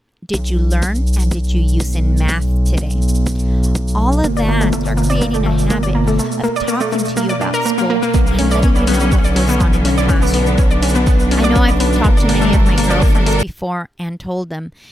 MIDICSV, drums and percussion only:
0, 0, Header, 1, 2, 480
1, 0, Start_track
1, 0, Key_signature, 2, "minor"
1, 0, Tempo, 487805
1, 333, Time_signature, 4, 2, 24, 8
1, 13215, End_track
2, 0, Start_track
2, 0, Title_t, "Drums"
2, 332, Note_on_c, 9, 82, 66
2, 333, Note_on_c, 9, 36, 115
2, 431, Note_off_c, 9, 36, 0
2, 431, Note_off_c, 9, 82, 0
2, 456, Note_on_c, 9, 82, 42
2, 555, Note_off_c, 9, 82, 0
2, 696, Note_on_c, 9, 82, 42
2, 795, Note_off_c, 9, 82, 0
2, 812, Note_on_c, 9, 82, 67
2, 813, Note_on_c, 9, 36, 111
2, 911, Note_off_c, 9, 36, 0
2, 911, Note_off_c, 9, 82, 0
2, 936, Note_on_c, 9, 82, 45
2, 1035, Note_off_c, 9, 82, 0
2, 1052, Note_on_c, 9, 82, 41
2, 1114, Note_off_c, 9, 82, 0
2, 1114, Note_on_c, 9, 82, 53
2, 1176, Note_off_c, 9, 82, 0
2, 1176, Note_on_c, 9, 82, 43
2, 1275, Note_off_c, 9, 82, 0
2, 1292, Note_on_c, 9, 82, 67
2, 1293, Note_on_c, 9, 36, 109
2, 1390, Note_off_c, 9, 82, 0
2, 1391, Note_off_c, 9, 36, 0
2, 1416, Note_on_c, 9, 82, 42
2, 1514, Note_off_c, 9, 82, 0
2, 1656, Note_on_c, 9, 82, 44
2, 1755, Note_off_c, 9, 82, 0
2, 1772, Note_on_c, 9, 82, 68
2, 1773, Note_on_c, 9, 36, 112
2, 1870, Note_off_c, 9, 82, 0
2, 1871, Note_off_c, 9, 36, 0
2, 1896, Note_on_c, 9, 82, 42
2, 1994, Note_off_c, 9, 82, 0
2, 2136, Note_on_c, 9, 82, 42
2, 2234, Note_off_c, 9, 82, 0
2, 2252, Note_on_c, 9, 82, 65
2, 2253, Note_on_c, 9, 36, 120
2, 2350, Note_off_c, 9, 82, 0
2, 2351, Note_off_c, 9, 36, 0
2, 2376, Note_on_c, 9, 82, 42
2, 2475, Note_off_c, 9, 82, 0
2, 2616, Note_on_c, 9, 82, 42
2, 2714, Note_off_c, 9, 82, 0
2, 2732, Note_on_c, 9, 82, 66
2, 2733, Note_on_c, 9, 36, 116
2, 2830, Note_off_c, 9, 82, 0
2, 2831, Note_off_c, 9, 36, 0
2, 2856, Note_on_c, 9, 82, 45
2, 2954, Note_off_c, 9, 82, 0
2, 2972, Note_on_c, 9, 82, 41
2, 3034, Note_off_c, 9, 82, 0
2, 3034, Note_on_c, 9, 82, 54
2, 3096, Note_off_c, 9, 82, 0
2, 3096, Note_on_c, 9, 82, 43
2, 3194, Note_off_c, 9, 82, 0
2, 3212, Note_on_c, 9, 82, 66
2, 3213, Note_on_c, 9, 36, 116
2, 3310, Note_off_c, 9, 82, 0
2, 3311, Note_off_c, 9, 36, 0
2, 3336, Note_on_c, 9, 82, 42
2, 3435, Note_off_c, 9, 82, 0
2, 3576, Note_on_c, 9, 82, 45
2, 3675, Note_off_c, 9, 82, 0
2, 3692, Note_on_c, 9, 82, 65
2, 3693, Note_on_c, 9, 36, 118
2, 3791, Note_off_c, 9, 36, 0
2, 3791, Note_off_c, 9, 82, 0
2, 3816, Note_on_c, 9, 82, 42
2, 3915, Note_off_c, 9, 82, 0
2, 4056, Note_on_c, 9, 82, 41
2, 4155, Note_off_c, 9, 82, 0
2, 4172, Note_on_c, 9, 82, 62
2, 4173, Note_on_c, 9, 36, 121
2, 4270, Note_off_c, 9, 82, 0
2, 4271, Note_off_c, 9, 36, 0
2, 4296, Note_on_c, 9, 82, 42
2, 4395, Note_off_c, 9, 82, 0
2, 4536, Note_on_c, 9, 82, 41
2, 4635, Note_off_c, 9, 82, 0
2, 4652, Note_on_c, 9, 82, 63
2, 4653, Note_on_c, 9, 36, 115
2, 4750, Note_off_c, 9, 82, 0
2, 4751, Note_off_c, 9, 36, 0
2, 4776, Note_on_c, 9, 82, 43
2, 4874, Note_off_c, 9, 82, 0
2, 4892, Note_on_c, 9, 82, 42
2, 4954, Note_off_c, 9, 82, 0
2, 4954, Note_on_c, 9, 82, 53
2, 5017, Note_off_c, 9, 82, 0
2, 5017, Note_on_c, 9, 82, 40
2, 5115, Note_off_c, 9, 82, 0
2, 5132, Note_on_c, 9, 82, 65
2, 5133, Note_on_c, 9, 36, 116
2, 5231, Note_off_c, 9, 36, 0
2, 5231, Note_off_c, 9, 82, 0
2, 5257, Note_on_c, 9, 82, 44
2, 5355, Note_off_c, 9, 82, 0
2, 5497, Note_on_c, 9, 82, 43
2, 5595, Note_off_c, 9, 82, 0
2, 5612, Note_on_c, 9, 82, 64
2, 5613, Note_on_c, 9, 36, 123
2, 5711, Note_off_c, 9, 36, 0
2, 5711, Note_off_c, 9, 82, 0
2, 5737, Note_on_c, 9, 82, 40
2, 5835, Note_off_c, 9, 82, 0
2, 5976, Note_on_c, 9, 82, 41
2, 6075, Note_off_c, 9, 82, 0
2, 6092, Note_on_c, 9, 82, 63
2, 6191, Note_off_c, 9, 82, 0
2, 6217, Note_on_c, 9, 82, 41
2, 6315, Note_off_c, 9, 82, 0
2, 6332, Note_on_c, 9, 82, 28
2, 6431, Note_off_c, 9, 82, 0
2, 6457, Note_on_c, 9, 82, 41
2, 6555, Note_off_c, 9, 82, 0
2, 6572, Note_on_c, 9, 82, 63
2, 6671, Note_off_c, 9, 82, 0
2, 6696, Note_on_c, 9, 82, 41
2, 6795, Note_off_c, 9, 82, 0
2, 6812, Note_on_c, 9, 82, 38
2, 6874, Note_off_c, 9, 82, 0
2, 6874, Note_on_c, 9, 82, 53
2, 6936, Note_off_c, 9, 82, 0
2, 6936, Note_on_c, 9, 82, 41
2, 7035, Note_off_c, 9, 82, 0
2, 7052, Note_on_c, 9, 82, 62
2, 7151, Note_off_c, 9, 82, 0
2, 7176, Note_on_c, 9, 82, 39
2, 7275, Note_off_c, 9, 82, 0
2, 7292, Note_on_c, 9, 82, 28
2, 7390, Note_off_c, 9, 82, 0
2, 7416, Note_on_c, 9, 82, 43
2, 7515, Note_off_c, 9, 82, 0
2, 7532, Note_on_c, 9, 82, 63
2, 7631, Note_off_c, 9, 82, 0
2, 7657, Note_on_c, 9, 82, 39
2, 7755, Note_off_c, 9, 82, 0
2, 7896, Note_on_c, 9, 82, 40
2, 7995, Note_off_c, 9, 82, 0
2, 8012, Note_on_c, 9, 82, 71
2, 8013, Note_on_c, 9, 36, 114
2, 8110, Note_off_c, 9, 82, 0
2, 8111, Note_off_c, 9, 36, 0
2, 8136, Note_on_c, 9, 82, 48
2, 8235, Note_off_c, 9, 82, 0
2, 8252, Note_on_c, 9, 46, 105
2, 8350, Note_off_c, 9, 46, 0
2, 8376, Note_on_c, 9, 82, 47
2, 8475, Note_off_c, 9, 82, 0
2, 8492, Note_on_c, 9, 82, 69
2, 8493, Note_on_c, 9, 36, 120
2, 8590, Note_off_c, 9, 82, 0
2, 8591, Note_off_c, 9, 36, 0
2, 8616, Note_on_c, 9, 82, 45
2, 8714, Note_off_c, 9, 82, 0
2, 8732, Note_on_c, 9, 46, 106
2, 8732, Note_on_c, 9, 82, 43
2, 8794, Note_off_c, 9, 82, 0
2, 8794, Note_on_c, 9, 82, 57
2, 8830, Note_off_c, 9, 46, 0
2, 8856, Note_off_c, 9, 82, 0
2, 8856, Note_on_c, 9, 82, 44
2, 8954, Note_off_c, 9, 82, 0
2, 8972, Note_on_c, 9, 82, 65
2, 8973, Note_on_c, 9, 36, 115
2, 9070, Note_off_c, 9, 82, 0
2, 9071, Note_off_c, 9, 36, 0
2, 9096, Note_on_c, 9, 82, 46
2, 9194, Note_off_c, 9, 82, 0
2, 9211, Note_on_c, 9, 46, 107
2, 9310, Note_off_c, 9, 46, 0
2, 9336, Note_on_c, 9, 82, 49
2, 9434, Note_off_c, 9, 82, 0
2, 9452, Note_on_c, 9, 82, 65
2, 9453, Note_on_c, 9, 36, 116
2, 9550, Note_off_c, 9, 82, 0
2, 9551, Note_off_c, 9, 36, 0
2, 9576, Note_on_c, 9, 82, 42
2, 9674, Note_off_c, 9, 82, 0
2, 9692, Note_on_c, 9, 46, 97
2, 9790, Note_off_c, 9, 46, 0
2, 9816, Note_on_c, 9, 82, 46
2, 9914, Note_off_c, 9, 82, 0
2, 9932, Note_on_c, 9, 82, 70
2, 9933, Note_on_c, 9, 36, 127
2, 10030, Note_off_c, 9, 82, 0
2, 10031, Note_off_c, 9, 36, 0
2, 10056, Note_on_c, 9, 82, 47
2, 10155, Note_off_c, 9, 82, 0
2, 10172, Note_on_c, 9, 46, 109
2, 10270, Note_off_c, 9, 46, 0
2, 10296, Note_on_c, 9, 82, 42
2, 10394, Note_off_c, 9, 82, 0
2, 10412, Note_on_c, 9, 82, 69
2, 10413, Note_on_c, 9, 36, 126
2, 10510, Note_off_c, 9, 82, 0
2, 10511, Note_off_c, 9, 36, 0
2, 10536, Note_on_c, 9, 82, 45
2, 10635, Note_off_c, 9, 82, 0
2, 10652, Note_on_c, 9, 46, 106
2, 10652, Note_on_c, 9, 82, 42
2, 10714, Note_off_c, 9, 82, 0
2, 10714, Note_on_c, 9, 82, 58
2, 10750, Note_off_c, 9, 46, 0
2, 10776, Note_off_c, 9, 82, 0
2, 10776, Note_on_c, 9, 82, 45
2, 10875, Note_off_c, 9, 82, 0
2, 10892, Note_on_c, 9, 82, 66
2, 10893, Note_on_c, 9, 36, 120
2, 10990, Note_off_c, 9, 82, 0
2, 10991, Note_off_c, 9, 36, 0
2, 11016, Note_on_c, 9, 82, 43
2, 11115, Note_off_c, 9, 82, 0
2, 11132, Note_on_c, 9, 46, 102
2, 11230, Note_off_c, 9, 46, 0
2, 11256, Note_on_c, 9, 82, 45
2, 11355, Note_off_c, 9, 82, 0
2, 11372, Note_on_c, 9, 82, 62
2, 11373, Note_on_c, 9, 36, 121
2, 11471, Note_off_c, 9, 36, 0
2, 11471, Note_off_c, 9, 82, 0
2, 11497, Note_on_c, 9, 82, 44
2, 11595, Note_off_c, 9, 82, 0
2, 11613, Note_on_c, 9, 46, 112
2, 11711, Note_off_c, 9, 46, 0
2, 11737, Note_on_c, 9, 82, 43
2, 11835, Note_off_c, 9, 82, 0
2, 11853, Note_on_c, 9, 36, 127
2, 11853, Note_on_c, 9, 82, 64
2, 11951, Note_off_c, 9, 36, 0
2, 11951, Note_off_c, 9, 82, 0
2, 11977, Note_on_c, 9, 82, 44
2, 12075, Note_off_c, 9, 82, 0
2, 12092, Note_on_c, 9, 46, 106
2, 12191, Note_off_c, 9, 46, 0
2, 12217, Note_on_c, 9, 82, 43
2, 12315, Note_off_c, 9, 82, 0
2, 12332, Note_on_c, 9, 82, 64
2, 12333, Note_on_c, 9, 36, 118
2, 12431, Note_off_c, 9, 36, 0
2, 12431, Note_off_c, 9, 82, 0
2, 12457, Note_on_c, 9, 82, 44
2, 12555, Note_off_c, 9, 82, 0
2, 12572, Note_on_c, 9, 46, 112
2, 12572, Note_on_c, 9, 82, 41
2, 12634, Note_off_c, 9, 82, 0
2, 12634, Note_on_c, 9, 82, 56
2, 12671, Note_off_c, 9, 46, 0
2, 12697, Note_off_c, 9, 82, 0
2, 12697, Note_on_c, 9, 82, 44
2, 12795, Note_off_c, 9, 82, 0
2, 12812, Note_on_c, 9, 82, 61
2, 12813, Note_on_c, 9, 36, 126
2, 12911, Note_off_c, 9, 36, 0
2, 12911, Note_off_c, 9, 82, 0
2, 12937, Note_on_c, 9, 82, 43
2, 13035, Note_off_c, 9, 82, 0
2, 13052, Note_on_c, 9, 46, 107
2, 13151, Note_off_c, 9, 46, 0
2, 13177, Note_on_c, 9, 82, 47
2, 13215, Note_off_c, 9, 82, 0
2, 13215, End_track
0, 0, End_of_file